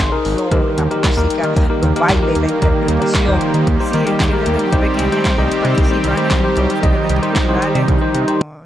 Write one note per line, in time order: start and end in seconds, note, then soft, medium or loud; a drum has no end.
0.00 0.48 C6 medium
0.12 0.46 D#4 medium
0.12 0.46 G#4 medium
0.12 0.46 A#4 loud
0.25 0.35 G#1 loud
0.25 open hi-hat medium
0.38 closed hi-hat medium
0.51 0.62 D#2 loud
0.51 4.69 D#3 medium
0.51 8.42 G3 medium
0.51 4.69 A#3 medium
0.51 0.86 D#4 medium
0.51 8.42 G4 medium
0.51 0.86 G4 medium
0.51 0.86 A#4 medium
0.51 kick loud
0.51 closed hi-hat medium
0.78 0.88 D#2 loud
0.78 closed hi-hat medium
0.91 1.14 D#4 medium
0.91 1.14 G4 medium
0.91 1.14 A#4 loud
0.91 closed hi-hat medium
1.04 kick loud
1.04 snare loud
1.04 clap medium
1.04 closed hi-hat medium
1.17 1.28 D#2 loud
1.17 1.63 D#4 medium
1.17 1.63 G4 medium
1.17 1.63 A#4 loud
1.30 closed hi-hat medium
1.44 1.54 D#3 medium
1.44 closed hi-hat medium
1.56 1.67 D#2 loud
1.56 kick loud
1.56 closed hi-hat medium
1.70 1.93 D#4 medium
1.70 1.93 G4 medium
1.70 1.93 A#4 loud
1.83 1.93 D#2 loud
1.83 closed hi-hat medium
1.96 2.19 D#4 medium
1.96 2.19 G4 medium
1.96 2.19 A#4 loud
1.96 closed hi-hat medium
2.09 2.20 D#2 loud
2.09 kick loud
2.09 snare loud
2.09 clap medium
2.09 closed hi-hat medium
2.22 2.57 D#4 medium
2.22 2.57 G4 medium
2.22 2.57 A#4 medium
2.35 2.46 D#2 loud
2.35 closed hi-hat medium
2.49 closed hi-hat medium
2.62 2.72 D#2 loud
2.62 2.96 D#4 medium
2.62 2.96 G4 medium
2.62 2.96 A#4 loud
2.62 kick loud
2.62 closed hi-hat medium
2.88 2.99 D#2 loud
2.88 closed hi-hat medium
3.01 3.24 D#4 medium
3.01 3.24 G4 medium
3.01 3.24 A#4 loud
3.01 closed hi-hat medium
3.14 kick loud
3.14 snare loud
3.14 clap medium
3.14 closed hi-hat medium
3.28 3.38 D#2 loud
3.28 3.74 D#4 medium
3.28 3.74 G4 medium
3.28 3.74 C5 loud
3.41 closed hi-hat medium
3.54 3.64 D#3 loud
3.54 closed hi-hat medium
3.67 3.77 D#2 loud
3.67 kick loud
3.67 closed hi-hat medium
3.80 4.03 D#4 medium
3.80 4.03 G4 medium
3.80 4.03 C5 loud
3.93 4.04 D#3 loud
3.93 closed hi-hat medium
4.07 4.30 D#4 medium
4.07 4.30 G4 medium
4.07 4.30 A#4 medium
4.07 closed hi-hat medium
4.20 4.30 D#2 loud
4.20 kick loud
4.20 snare loud
4.20 clap medium
4.20 closed hi-hat medium
4.33 4.68 D#4 medium
4.33 4.68 G4 medium
4.33 4.68 A#4 loud
4.46 4.57 D#2 loud
4.46 closed hi-hat medium
4.59 closed hi-hat medium
4.72 4.83 C2 loud
4.72 8.42 D#3 medium
4.72 6.81 C4 medium
4.72 5.07 D#4 medium
4.72 5.07 G4 medium
4.72 5.07 C5 medium
4.72 kick loud
4.72 closed hi-hat medium
4.99 5.09 C2 loud
4.99 closed hi-hat medium
5.12 5.35 D#4 medium
5.12 5.35 G4 medium
5.12 5.35 C5 loud
5.12 closed hi-hat medium
5.25 kick loud
5.25 snare loud
5.25 clap medium
5.25 closed hi-hat medium
5.38 5.49 C2 loud
5.38 5.84 D#4 medium
5.38 5.84 G4 medium
5.38 5.84 D#5 loud
5.52 closed hi-hat medium
5.65 5.75 C3 loud
5.65 closed hi-hat medium
5.78 5.88 C2 loud
5.78 kick loud
5.78 closed hi-hat medium
5.91 6.14 D#4 medium
5.91 6.14 G4 medium
5.91 6.14 C5 loud
6.04 6.14 C2 loud
6.04 closed hi-hat medium
6.17 6.40 D#4 medium
6.17 6.40 G4 medium
6.17 6.40 C5 loud
6.17 closed hi-hat medium
6.30 6.41 C2 loud
6.30 kick loud
6.30 snare loud
6.30 clap medium
6.30 closed hi-hat medium
6.44 6.78 D#4 medium
6.44 6.78 G4 medium
6.44 6.78 C5 medium
6.57 6.67 C2 loud
6.57 closed hi-hat medium
6.70 closed hi-hat medium
6.83 6.93 C2 loud
6.83 7.17 D#4 medium
6.83 8.42 D#4 medium
6.83 7.18 G4 medium
6.83 7.18 D#5 loud
6.83 kick loud
6.83 closed hi-hat medium
7.09 7.20 C2 loud
7.09 closed hi-hat medium
7.22 7.45 D#4 medium
7.22 7.45 G4 medium
7.22 7.45 C5 loud
7.22 closed hi-hat medium
7.36 kick loud
7.36 snare loud
7.36 clap medium
7.36 closed hi-hat medium
7.49 7.59 C2 medium
7.49 7.95 D#4 medium
7.49 7.95 G4 medium
7.49 7.95 C5 loud
7.62 closed hi-hat medium
7.75 7.85 C3 loud
7.75 closed hi-hat medium
7.88 7.99 C2 loud
7.88 kick loud
7.88 closed hi-hat medium
8.01 8.24 D#4 medium
8.01 8.24 G4 medium
8.01 8.24 C5 loud
8.15 8.25 C3 loud
8.15 closed hi-hat medium
8.28 8.42 D#4 medium
8.28 8.42 G4 medium
8.28 8.42 C5 medium
8.28 closed hi-hat medium